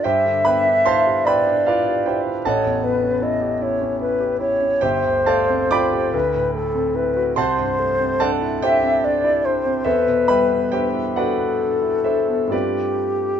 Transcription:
0.04 G2 G4 C5 E5 G5
0.26 D3
0.45 B3 B4 E5 G5 B5
0.65 D4
0.85 E4 C5 F5 A5 C6
1.06 G4
1.25 E4 B4 D5 E5 G5 B5
1.47 D4
1.67 E4 F4 B4 D5 F5
1.88 G4
2.06 E4 G4 C5 E5 G5
2.27 D4
2.45 A1 A4 C#5 D#5 F#5 A5
2.65 E2
2.83 B3 B4
3.02 C#4
3.22 E4 D#5
3.41 G4
3.62 E4 C#5
3.81 C#4
4.01 E4 B4
4.20 G4
4.40 E4 C#5
4.61 C#4
4.81 G1 G4 C5 E5 G5
5.05 D2
5.26 A3 A4 D5 F5 A5
5.49 C4
5.71 F4 D5 G5 B5 D6
5.92 G4
6.14 D2 B4
6.34 A2
6.55 A3 A4
6.75 C4
6.95 E4 B4
7.16 F#4
7.36 C2 C5 F#5 A5 C6
7.59 G2
7.79 A3
7.99 C4
8.20 D4 A4 D5 F#5 A5
8.42 E4
8.62 D4 G4 C5 E5 G5
8.83 C4
9.04 D4 D5
9.24 E4
9.45 D4 C5
9.65 C4
9.84 E2 A4 B4 C5 E5
10.07 B2
10.28 G3 B4 E5 G5 B5
10.52 B3
10.72 D4 G4 C5 E5 G5
10.95 E4
11.16 D4 F#4 A4 B4 D5 F#5
11.39 B3
11.60 D4
11.82 E4
12.04 D4 A4 C5 E5
12.29 B3
12.48 G2 A3 C4 D4 F4
12.52 G4 B4 D5

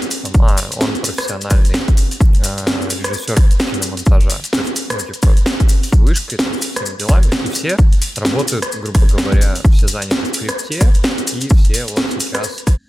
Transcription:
0.02 closed hi-hat, maracas
0.11 open hi-hat, maracas
0.25 closed hi-hat, maracas
0.34 kick, maracas
0.48 closed hi-hat, maracas
0.57 open hi-hat, maracas
0.72 closed hi-hat, maracas
0.81 snare, maracas
0.95 closed hi-hat, maracas
1.04 open hi-hat, maracas
1.18 cross-stick, closed hi-hat, maracas
1.28 maracas
1.41 closed hi-hat, maracas
1.50 kick, cross-stick, open hi-hat, maracas
1.65 closed hi-hat, maracas
1.74 snare, maracas
1.88 kick, closed hi-hat, maracas
1.97 open hi-hat, maracas
2.11 open hi-hat, maracas
2.21 kick, maracas
2.35 closed hi-hat, maracas
2.44 open hi-hat, maracas
2.58 closed hi-hat, maracas
2.67 snare, maracas
2.82 maracas
2.90 open hi-hat, maracas
3.04 cross-stick, closed hi-hat, maracas
3.13 maracas
3.28 open hi-hat, maracas
3.37 kick, cross-stick, open hi-hat, maracas
3.51 closed hi-hat, maracas
3.60 snare, maracas
3.74 closed hi-hat, maracas
3.82 open hi-hat, maracas
3.97 closed hi-hat, maracas
4.06 kick, maracas
4.21 closed hi-hat, maracas
4.30 open hi-hat, maracas
4.44 closed hi-hat, maracas
4.53 snare, maracas
4.67 closed hi-hat, maracas
4.76 open hi-hat, maracas
4.90 cross-stick, closed hi-hat, maracas
4.99 maracas
5.14 closed hi-hat, maracas
5.22 kick, cross-stick, open hi-hat, maracas
5.37 closed hi-hat, maracas
5.46 snare, maracas
5.60 kick, closed hi-hat, maracas
5.69 open hi-hat, maracas
5.83 open hi-hat, maracas
5.92 kick, maracas
6.07 closed hi-hat, maracas
6.16 open hi-hat, maracas
6.30 closed hi-hat, maracas
6.39 snare, maracas
6.53 maracas
6.62 open hi-hat, maracas
6.76 cross-stick, closed hi-hat, maracas
6.86 maracas
6.99 open hi-hat, maracas
7.09 kick, cross-stick, open hi-hat, maracas
7.23 closed hi-hat, maracas
7.32 snare, maracas
7.46 closed hi-hat, maracas
7.55 open hi-hat, maracas
7.69 closed hi-hat, maracas
7.78 kick, maracas
7.93 closed hi-hat, maracas
8.02 open hi-hat, maracas
8.16 closed hi-hat, maracas
8.25 snare, maracas
8.39 closed hi-hat, maracas
8.48 open hi-hat, maracas
8.62 cross-stick, closed hi-hat, maracas
8.72 maracas
8.86 closed hi-hat, maracas
8.95 kick, cross-stick, open hi-hat, maracas
9.09 closed hi-hat, maracas
9.18 snare, maracas
9.32 kick, closed hi-hat, maracas
9.41 open hi-hat, maracas
9.55 open hi-hat, maracas
9.65 kick, maracas
9.79 closed hi-hat, maracas
9.88 open hi-hat, maracas
10.02 closed hi-hat, maracas
10.11 snare, maracas
10.25 maracas
10.34 open hi-hat, maracas
10.49 cross-stick, closed hi-hat, maracas
10.59 maracas
10.72 open hi-hat, maracas
10.81 kick, cross-stick, open hi-hat, maracas
10.94 closed hi-hat, maracas
11.04 snare, maracas
11.18 closed hi-hat, maracas
11.27 open hi-hat, maracas
11.41 closed hi-hat, maracas
11.50 kick, maracas
11.65 closed hi-hat, maracas
11.74 open hi-hat, maracas
11.88 closed hi-hat, maracas
11.96 snare, maracas
12.11 closed hi-hat, maracas
12.20 open hi-hat, maracas
12.34 cross-stick, closed hi-hat, maracas
12.44 maracas
12.58 closed hi-hat, maracas
12.67 kick, cross-stick, open hi-hat, maracas

